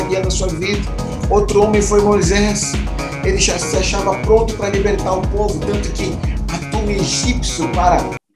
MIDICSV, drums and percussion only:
0, 0, Header, 1, 2, 480
1, 0, Start_track
1, 0, Tempo, 500000
1, 1186, Time_signature, 4, 2, 24, 8
1, 7845, End_track
2, 0, Start_track
2, 0, Title_t, "Drums"
2, 114, Note_on_c, 9, 42, 43
2, 120, Note_on_c, 9, 82, 33
2, 210, Note_off_c, 9, 42, 0
2, 216, Note_off_c, 9, 82, 0
2, 225, Note_on_c, 9, 36, 127
2, 227, Note_on_c, 9, 42, 71
2, 233, Note_on_c, 9, 82, 45
2, 321, Note_off_c, 9, 36, 0
2, 323, Note_off_c, 9, 42, 0
2, 329, Note_off_c, 9, 82, 0
2, 355, Note_on_c, 9, 46, 62
2, 451, Note_off_c, 9, 46, 0
2, 467, Note_on_c, 9, 46, 107
2, 473, Note_on_c, 9, 82, 78
2, 563, Note_off_c, 9, 46, 0
2, 569, Note_off_c, 9, 82, 0
2, 595, Note_on_c, 9, 42, 42
2, 601, Note_on_c, 9, 82, 35
2, 691, Note_off_c, 9, 42, 0
2, 697, Note_off_c, 9, 82, 0
2, 705, Note_on_c, 9, 36, 112
2, 706, Note_on_c, 9, 42, 70
2, 707, Note_on_c, 9, 38, 127
2, 712, Note_on_c, 9, 82, 47
2, 801, Note_off_c, 9, 36, 0
2, 802, Note_off_c, 9, 42, 0
2, 803, Note_off_c, 9, 38, 0
2, 808, Note_off_c, 9, 82, 0
2, 834, Note_on_c, 9, 42, 44
2, 930, Note_off_c, 9, 42, 0
2, 946, Note_on_c, 9, 46, 106
2, 952, Note_on_c, 9, 82, 78
2, 1042, Note_off_c, 9, 46, 0
2, 1048, Note_off_c, 9, 82, 0
2, 1073, Note_on_c, 9, 42, 42
2, 1080, Note_on_c, 9, 82, 34
2, 1169, Note_off_c, 9, 42, 0
2, 1176, Note_off_c, 9, 82, 0
2, 1184, Note_on_c, 9, 36, 123
2, 1185, Note_on_c, 9, 42, 65
2, 1192, Note_on_c, 9, 82, 44
2, 1280, Note_off_c, 9, 36, 0
2, 1281, Note_off_c, 9, 42, 0
2, 1288, Note_off_c, 9, 82, 0
2, 1313, Note_on_c, 9, 42, 41
2, 1409, Note_off_c, 9, 42, 0
2, 1425, Note_on_c, 9, 46, 111
2, 1431, Note_on_c, 9, 82, 76
2, 1521, Note_off_c, 9, 46, 0
2, 1527, Note_off_c, 9, 82, 0
2, 1553, Note_on_c, 9, 42, 40
2, 1560, Note_on_c, 9, 82, 32
2, 1649, Note_off_c, 9, 42, 0
2, 1656, Note_off_c, 9, 82, 0
2, 1665, Note_on_c, 9, 36, 117
2, 1666, Note_on_c, 9, 42, 70
2, 1667, Note_on_c, 9, 38, 127
2, 1672, Note_on_c, 9, 82, 45
2, 1761, Note_off_c, 9, 36, 0
2, 1762, Note_off_c, 9, 42, 0
2, 1763, Note_off_c, 9, 38, 0
2, 1768, Note_off_c, 9, 82, 0
2, 1795, Note_on_c, 9, 42, 43
2, 1891, Note_off_c, 9, 42, 0
2, 1907, Note_on_c, 9, 46, 117
2, 1913, Note_on_c, 9, 82, 76
2, 2003, Note_off_c, 9, 46, 0
2, 2009, Note_off_c, 9, 82, 0
2, 2034, Note_on_c, 9, 42, 40
2, 2040, Note_on_c, 9, 82, 32
2, 2130, Note_off_c, 9, 42, 0
2, 2136, Note_off_c, 9, 82, 0
2, 2145, Note_on_c, 9, 36, 127
2, 2145, Note_on_c, 9, 42, 66
2, 2151, Note_on_c, 9, 82, 43
2, 2241, Note_off_c, 9, 36, 0
2, 2241, Note_off_c, 9, 42, 0
2, 2247, Note_off_c, 9, 82, 0
2, 2273, Note_on_c, 9, 42, 40
2, 2280, Note_on_c, 9, 82, 30
2, 2369, Note_off_c, 9, 42, 0
2, 2376, Note_off_c, 9, 82, 0
2, 2386, Note_on_c, 9, 46, 106
2, 2392, Note_on_c, 9, 82, 74
2, 2482, Note_off_c, 9, 46, 0
2, 2488, Note_off_c, 9, 82, 0
2, 2514, Note_on_c, 9, 42, 41
2, 2521, Note_on_c, 9, 82, 32
2, 2610, Note_off_c, 9, 42, 0
2, 2617, Note_off_c, 9, 82, 0
2, 2625, Note_on_c, 9, 36, 112
2, 2628, Note_on_c, 9, 42, 70
2, 2629, Note_on_c, 9, 38, 127
2, 2634, Note_on_c, 9, 82, 45
2, 2721, Note_off_c, 9, 36, 0
2, 2724, Note_off_c, 9, 42, 0
2, 2725, Note_off_c, 9, 38, 0
2, 2730, Note_off_c, 9, 82, 0
2, 2755, Note_on_c, 9, 42, 41
2, 2761, Note_on_c, 9, 82, 32
2, 2851, Note_off_c, 9, 42, 0
2, 2857, Note_off_c, 9, 82, 0
2, 2867, Note_on_c, 9, 46, 112
2, 2873, Note_on_c, 9, 82, 74
2, 2963, Note_off_c, 9, 46, 0
2, 2969, Note_off_c, 9, 82, 0
2, 2994, Note_on_c, 9, 42, 41
2, 3001, Note_on_c, 9, 82, 32
2, 3090, Note_off_c, 9, 42, 0
2, 3097, Note_off_c, 9, 82, 0
2, 3105, Note_on_c, 9, 36, 124
2, 3107, Note_on_c, 9, 42, 63
2, 3113, Note_on_c, 9, 82, 43
2, 3201, Note_off_c, 9, 36, 0
2, 3203, Note_off_c, 9, 42, 0
2, 3209, Note_off_c, 9, 82, 0
2, 3235, Note_on_c, 9, 42, 40
2, 3331, Note_off_c, 9, 42, 0
2, 3348, Note_on_c, 9, 46, 113
2, 3354, Note_on_c, 9, 82, 78
2, 3444, Note_off_c, 9, 46, 0
2, 3450, Note_off_c, 9, 82, 0
2, 3476, Note_on_c, 9, 42, 38
2, 3482, Note_on_c, 9, 82, 31
2, 3572, Note_off_c, 9, 42, 0
2, 3578, Note_off_c, 9, 82, 0
2, 3586, Note_on_c, 9, 36, 116
2, 3587, Note_on_c, 9, 42, 65
2, 3588, Note_on_c, 9, 38, 127
2, 3593, Note_on_c, 9, 82, 43
2, 3682, Note_off_c, 9, 36, 0
2, 3683, Note_off_c, 9, 42, 0
2, 3684, Note_off_c, 9, 38, 0
2, 3689, Note_off_c, 9, 82, 0
2, 3715, Note_on_c, 9, 42, 42
2, 3811, Note_off_c, 9, 42, 0
2, 3827, Note_on_c, 9, 46, 115
2, 3833, Note_on_c, 9, 82, 79
2, 3923, Note_off_c, 9, 46, 0
2, 3929, Note_off_c, 9, 82, 0
2, 3956, Note_on_c, 9, 42, 40
2, 3962, Note_on_c, 9, 82, 32
2, 4052, Note_off_c, 9, 42, 0
2, 4058, Note_off_c, 9, 82, 0
2, 4066, Note_on_c, 9, 36, 127
2, 4068, Note_on_c, 9, 42, 65
2, 4075, Note_on_c, 9, 82, 43
2, 4162, Note_off_c, 9, 36, 0
2, 4164, Note_off_c, 9, 42, 0
2, 4171, Note_off_c, 9, 82, 0
2, 4196, Note_on_c, 9, 46, 65
2, 4292, Note_off_c, 9, 46, 0
2, 4307, Note_on_c, 9, 46, 115
2, 4314, Note_on_c, 9, 82, 74
2, 4403, Note_off_c, 9, 46, 0
2, 4410, Note_off_c, 9, 82, 0
2, 4435, Note_on_c, 9, 42, 40
2, 4441, Note_on_c, 9, 82, 33
2, 4531, Note_off_c, 9, 42, 0
2, 4537, Note_off_c, 9, 82, 0
2, 4546, Note_on_c, 9, 36, 117
2, 4547, Note_on_c, 9, 42, 66
2, 4548, Note_on_c, 9, 38, 127
2, 4553, Note_on_c, 9, 82, 45
2, 4642, Note_off_c, 9, 36, 0
2, 4643, Note_off_c, 9, 42, 0
2, 4644, Note_off_c, 9, 38, 0
2, 4649, Note_off_c, 9, 82, 0
2, 4675, Note_on_c, 9, 42, 41
2, 4771, Note_off_c, 9, 42, 0
2, 4786, Note_on_c, 9, 46, 108
2, 4793, Note_on_c, 9, 82, 76
2, 4882, Note_off_c, 9, 46, 0
2, 4889, Note_off_c, 9, 82, 0
2, 4914, Note_on_c, 9, 42, 39
2, 4920, Note_on_c, 9, 82, 32
2, 5010, Note_off_c, 9, 42, 0
2, 5016, Note_off_c, 9, 82, 0
2, 5025, Note_on_c, 9, 36, 127
2, 5026, Note_on_c, 9, 42, 63
2, 5032, Note_on_c, 9, 82, 43
2, 5121, Note_off_c, 9, 36, 0
2, 5122, Note_off_c, 9, 42, 0
2, 5128, Note_off_c, 9, 82, 0
2, 5154, Note_on_c, 9, 42, 37
2, 5250, Note_off_c, 9, 42, 0
2, 5265, Note_on_c, 9, 46, 112
2, 5272, Note_on_c, 9, 82, 80
2, 5361, Note_off_c, 9, 46, 0
2, 5368, Note_off_c, 9, 82, 0
2, 5394, Note_on_c, 9, 42, 37
2, 5401, Note_on_c, 9, 82, 32
2, 5490, Note_off_c, 9, 42, 0
2, 5497, Note_off_c, 9, 82, 0
2, 5505, Note_on_c, 9, 36, 114
2, 5506, Note_on_c, 9, 42, 68
2, 5507, Note_on_c, 9, 38, 121
2, 5512, Note_on_c, 9, 82, 45
2, 5601, Note_off_c, 9, 36, 0
2, 5602, Note_off_c, 9, 42, 0
2, 5603, Note_off_c, 9, 38, 0
2, 5608, Note_off_c, 9, 82, 0
2, 5632, Note_on_c, 9, 42, 40
2, 5728, Note_off_c, 9, 42, 0
2, 5745, Note_on_c, 9, 46, 111
2, 5751, Note_on_c, 9, 82, 79
2, 5841, Note_off_c, 9, 46, 0
2, 5847, Note_off_c, 9, 82, 0
2, 5873, Note_on_c, 9, 42, 38
2, 5880, Note_on_c, 9, 82, 32
2, 5969, Note_off_c, 9, 42, 0
2, 5976, Note_off_c, 9, 82, 0
2, 5985, Note_on_c, 9, 36, 127
2, 5985, Note_on_c, 9, 42, 62
2, 5991, Note_on_c, 9, 82, 44
2, 6081, Note_off_c, 9, 36, 0
2, 6081, Note_off_c, 9, 42, 0
2, 6087, Note_off_c, 9, 82, 0
2, 6113, Note_on_c, 9, 42, 37
2, 6119, Note_on_c, 9, 82, 30
2, 6209, Note_off_c, 9, 42, 0
2, 6215, Note_off_c, 9, 82, 0
2, 6226, Note_on_c, 9, 46, 110
2, 6232, Note_on_c, 9, 82, 76
2, 6322, Note_off_c, 9, 46, 0
2, 6328, Note_off_c, 9, 82, 0
2, 6354, Note_on_c, 9, 42, 37
2, 6360, Note_on_c, 9, 82, 34
2, 6450, Note_off_c, 9, 42, 0
2, 6456, Note_off_c, 9, 82, 0
2, 6464, Note_on_c, 9, 36, 114
2, 6466, Note_on_c, 9, 42, 67
2, 6467, Note_on_c, 9, 38, 126
2, 6472, Note_on_c, 9, 82, 47
2, 6560, Note_off_c, 9, 36, 0
2, 6562, Note_off_c, 9, 42, 0
2, 6563, Note_off_c, 9, 38, 0
2, 6568, Note_off_c, 9, 82, 0
2, 6595, Note_on_c, 9, 42, 40
2, 6601, Note_on_c, 9, 82, 33
2, 6691, Note_off_c, 9, 42, 0
2, 6697, Note_off_c, 9, 82, 0
2, 6706, Note_on_c, 9, 46, 109
2, 6712, Note_on_c, 9, 82, 77
2, 6802, Note_off_c, 9, 46, 0
2, 6808, Note_off_c, 9, 82, 0
2, 6833, Note_on_c, 9, 42, 39
2, 6840, Note_on_c, 9, 82, 34
2, 6929, Note_off_c, 9, 42, 0
2, 6936, Note_off_c, 9, 82, 0
2, 6944, Note_on_c, 9, 36, 126
2, 6945, Note_on_c, 9, 42, 63
2, 6951, Note_on_c, 9, 82, 43
2, 7040, Note_off_c, 9, 36, 0
2, 7041, Note_off_c, 9, 42, 0
2, 7047, Note_off_c, 9, 82, 0
2, 7073, Note_on_c, 9, 42, 39
2, 7169, Note_off_c, 9, 42, 0
2, 7185, Note_on_c, 9, 46, 109
2, 7191, Note_on_c, 9, 82, 82
2, 7281, Note_off_c, 9, 46, 0
2, 7287, Note_off_c, 9, 82, 0
2, 7314, Note_on_c, 9, 42, 37
2, 7320, Note_on_c, 9, 82, 34
2, 7410, Note_off_c, 9, 42, 0
2, 7416, Note_off_c, 9, 82, 0
2, 7424, Note_on_c, 9, 36, 115
2, 7426, Note_on_c, 9, 42, 65
2, 7427, Note_on_c, 9, 38, 120
2, 7433, Note_on_c, 9, 82, 46
2, 7520, Note_off_c, 9, 36, 0
2, 7522, Note_off_c, 9, 42, 0
2, 7523, Note_off_c, 9, 38, 0
2, 7529, Note_off_c, 9, 82, 0
2, 7554, Note_on_c, 9, 42, 40
2, 7650, Note_off_c, 9, 42, 0
2, 7666, Note_on_c, 9, 46, 108
2, 7672, Note_on_c, 9, 82, 83
2, 7762, Note_off_c, 9, 46, 0
2, 7768, Note_off_c, 9, 82, 0
2, 7794, Note_on_c, 9, 42, 39
2, 7800, Note_on_c, 9, 82, 34
2, 7845, Note_off_c, 9, 42, 0
2, 7845, Note_off_c, 9, 82, 0
2, 7845, End_track
0, 0, End_of_file